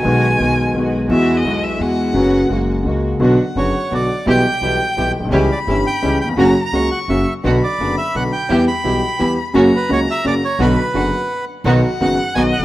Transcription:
X:1
M:3/4
L:1/16
Q:1/4=171
K:F#mix
V:1 name="Violin"
g8- g2 z2 | e3 d3 e2 f4- | f8 z4 | [K:Bm] f12 |
g12 | b12 | ^a4 c'6 z2 | b12 |
g8 b4 | ^a12 | b4 f6 z2 | [K:B] f8 d4 |]
V:2 name="Bandoneon"
z12 | z12 | z12 | [K:Bm] z4 c4 d4 |
g8- g2 z2 | z2 d2 e2 g4 g2 | ^a3 a3 f2 e3 z | z2 d4 e2 f2 g2- |
g2 b8 z2 | z2 B2 c2 e2 d2 c2 | B8- B2 z2 | [K:B] z4 f4 g2 f2 |]
V:3 name="String section"
[G,B,F]4 [G,B,F]4 [G,B,F]4 | [G,EF]4 [G,EF]4 [G,EF]4 | [B,CF]4 [G,A,F]4 [G,A,F]4 | [K:Bm] [B,DF]2 z2 [B,DF]2 z2 [B,DF]2 z2 |
[B,EG]2 z2 [B,EG]2 z2 [B,EG]2 z2 | [CEG]2 z2 [CEG]2 z2 [CEG]2 z2 | [^A,CF]2 z2 [A,CF]2 z2 [A,CF]2 z2 | [B,DF]2 z2 [B,DF]2 z2 [B,DF]2 z2 |
[B,EG]2 z2 [B,EG]2 z2 [B,EG]2 z2 | [^A,CF]2 z2 [A,CF]2 z2 [A,CF]2 z2 | [B,DF]2 z2 [B,DF]2 z6 | [K:B] [B,DF]2 z2 [B,DF]2 z2 [B,DF]2 z2 |]
V:4 name="Grand piano" clef=bass
[B,,,B,,D,G,B,F]4 [B,,,B,,D,G,B,F]4 [B,,,B,,D,G,B,F]4 | [E,,E,G,B,F]4 [B,,,B,,E,G,B,F]4 [E,,E,G,B,F]4 | [F,,C,F,B,F]4 [F,,C,F,G,A,F]4 [C,,C,G,A,F]4 | [K:Bm] [B,,,B,,D,F,B,F]2 z2 [F,,,F,,D,F,B,F]2 z2 [B,,,B,,D,F,B,F]2 z2 |
[B,,,B,,E,G,B,G]2 z2 [B,,,B,,E,G,B,G]2 z2 [B,,,B,,E,G,B,G]2 z/2 ^A,,,/2 B,,,/2 =C,,/2 | [C,,C,E,G,CG]2 z2 [G,,,G,,E,G,CG]2 z2 [C,,C,E,G,CG]2 z/2 ^D,,/2 E,,/2 ^E,,/2 | [F,,C,F,^A,F]2 z2 [C,,C,F,A,F]2 z2 [F,,C,F,A,F]2 z2 | [B,,,B,,D,F,B,F]2 z2 [F,,,F,,D,F,B,F]2 z2 [B,,,B,,D,F,B,F]2 z2 |
[E,,E,G,B,G]2 z2 [B,,,B,,E,G,B,G]2 z2 [E,,E,G,B,G]2 z2 | [F,,C,F,^A,F]2 z2 [C,,C,F,A,F]2 z2 [F,,C,F,A,F]2 z2 | [B,,,B,,D,F,B,F]2 z2 [F,,,F,,D,F,B,F]2 z6 | [K:B] [B,,,B,,D,F,B,F]2 z2 [F,,,F,,D,F,B,F]2 z2 [B,,,B,,D,F,B,F]2 z/2 ^E,,,/2 z |]
V:5 name="Upright bass" clef=bass
B,,,4 B,,,4 B,,,4 | E,,4 B,,,4 E,,4 | F,,,4 F,,,4 C,,4 | [K:Bm] B,,,3/2 z2 z/2 F,,,3/2 z2 z/2 B,,,3/2 z2 z/2 |
B,,,3/2 z2 z/2 B,,,3/2 z2 z/2 B,,,3/2 z ^A,,,/2 B,,,/2 =C,,/2 | C,,3/2 z2 z/2 G,,,3/2 z2 z/2 C,,3/2 z2 z/2 | F,,,3/2 z2 z/2 C,,3/2 z2 z/2 F,,,3/2 z2 z/2 | B,,,3/2 z2 z/2 F,,,3/2 z2 z/2 B,,,3/2 z2 z/2 |
E,,3/2 z2 z/2 B,,,3/2 z2 z/2 E,,3/2 z2 z/2 | F,,,3/2 z2 z/2 C,,3/2 z2 z/2 F,,,3/2 z2 z/2 | B,,,3/2 z2 z/2 F,,,3/2 z6 z/2 | [K:B] B,,,3/2 z2 z/2 F,,,3/2 z2 z/2 B,,,3/2 z ^E,,,/2 z |]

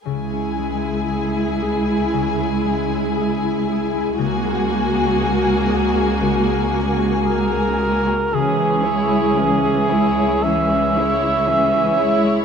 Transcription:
X:1
M:4/4
L:1/16
Q:1/4=58
K:C#dor
V:1 name="Cor anglais"
z16 | z12 A4 | G8 e8 |]
V:2 name="Violin section"
[Gg]16 | [Gg]16 | [CG]2 [Ec]2 [CG]2 [Ec]2 [CG]2 [Ec]2 [CG]2 [Ec]2 |]
V:3 name="Harp"
C, C G, E G E G E C, C G, E G E G E | C, G, A, F G A G F C, G, A, F G A G F | C, G, G E e G E G, C G, G E e G E G, |]
V:4 name="Viola section"
[G,E]16 | [A,F]16 | [E,C]2 [G,E]2 [E,C]2 [G,E]2 [E,C]2 [G,E]2 [E,C]2 [G,E]2 |]
V:5 name="Cello section" clef=bass
C,,16 | C,,16 | C,,16 |]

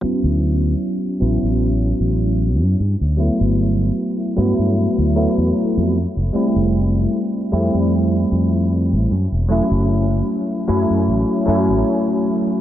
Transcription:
X:1
M:4/4
L:1/16
Q:"Swing 16ths" 1/4=76
K:D
V:1 name="Tine electric piano"
[F,B,CE]6 [F,B,CE]2 z8 | [F,A,B,E]6 [F,A,B,E]4 [F,A,B,E]4 z2 | [G,A,=CE]6 [G,A,CE]2 z8 | [F,A,CE]6 [F,A,CE]4 [F,A,CE]6 |]
V:2 name="Fretless electric bass" clef=bass
z D,,3 z2 A,,, A,,,3 A,,,3 F,, G,, D,, | z G,,,3 z2 G,, G,, z D,, z E,, z =F,, z =F,,, | z =F,,,3 z2 =F,, F,,3 F,,3 A,,, ^F,, E,,, | z F,,,3 z2 F,, F,, A,,, z F,, A,,, z4 |]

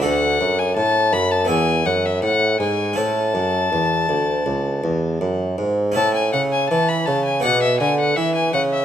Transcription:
X:1
M:4/4
L:1/16
Q:1/4=81
K:A
V:1 name="Violin"
f3 g a2 b a g2 f e f2 g2 | a12 z4 | a g f g a b a g f e g f e g f e |]
V:2 name="Harpsichord"
[DFA]8 [B,Ee]8 | [CEe]16 | [CEe]8 [B,Gd]8 |]
V:3 name="Harpsichord" clef=bass
D,,2 F,,2 A,,2 F,,2 E,,2 F,,2 A,,2 G,,2 | A,,2 F,,2 E,,2 D,,2 C,,2 E,,2 F,,2 G,,2 | A,,2 C,2 E,2 C,2 B,,2 D,2 E,2 C,2 |]
V:4 name="Bassoon" clef=bass
D,,2 F,,2 A,,2 F,,2 E,,2 F,,2 A,,2 G,,2 | A,,2 F,,2 E,,2 D,,2 C,,2 E,,2 F,,2 G,,2 | A,,2 C,2 E,2 C,2 B,,2 D,2 E,2 C,2 |]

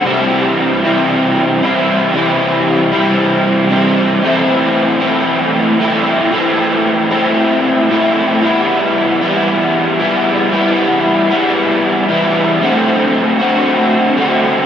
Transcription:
X:1
M:4/4
L:1/8
Q:1/4=115
K:Clyd
V:1 name="Overdriven electric guitar"
[C,E,G,CE]3 [C,E,G,CE]3 [C,E,G,CE]2 | [C,E,G,CE]3 [C,E,G,CE]3 [C,E,G,CE]2 | [A,,E,A,CE]3 [A,,E,A,CE]3 [A,,E,A,CE]2 | [A,,E,A,CE]3 [A,,E,A,CE]3 [A,,E,A,CE]2 |
[E,G,B,E]3 [E,G,B,E]3 [E,G,B,E]2 | [E,G,B,E]3 [E,G,B,E]3 [E,G,B,E]2 | [D,A,CF]3 [D,A,CF]3 [D,A,CF]2 |]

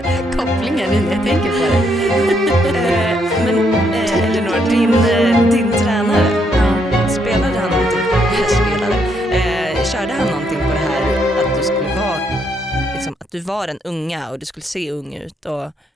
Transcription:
X:1
M:4/4
L:1/8
Q:1/4=74
K:Fm
V:1 name="Violin section"
a a a a a a a a | g g g g a a a a | _g g g g g g g g | g g g g g g g g |]
V:2 name="Violin section"
[cf] [cf] [cf] [cf] [cf] [cf] [cf] [cf] | [B=e] [Be] [Be] [Be] [cf] [cf] [cf] [cf] | d d d d d d d d | [cg] [cg] c3 a g2 |]
V:3 name="Cello section"
C3 A G3 F | =E3 =D C2 z _E | D3 B A2 _G2 | =E6 z D |]
V:4 name="Viola section" clef=bass
F, G, A, C B, A, F,2 | =A, G, A, B,3 _A,2 | _G, A, G,2 G, A, B, G, | G,6- G, z |]
V:5 name="Double bass section" clef=bass
F,, F,, F,, F,, F,, F,, F,, F,, | F,, F,, F,, F,, F,, F,, F,, F,, | B,,, B,,, B,,, B,,, B,,, B,,, B,,, B,,, | C,, C,, C,, C,, C,, C,, C,, C,, |]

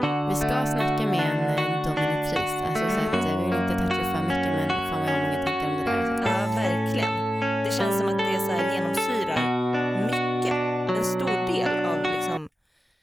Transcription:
X:1
M:4/4
L:1/8
Q:1/4=78
K:Amix
V:1 name="Clean electric guitar"
[D,F] A, F D F D F A, | [F,,F] ^A, F C F C F A, | [A,,A] C A C G, A C A | [B,,F] D F D F, F D F |]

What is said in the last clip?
Vi ska snacka med en eh, dominitris, alltså, så Mm. att, eh, vi vill inte toucha för mycket men fan vad jag har många tankar om det där. Alltså. Ja verkligen. Det känns som att det så här genomsyrar mycket. En stor del av liksom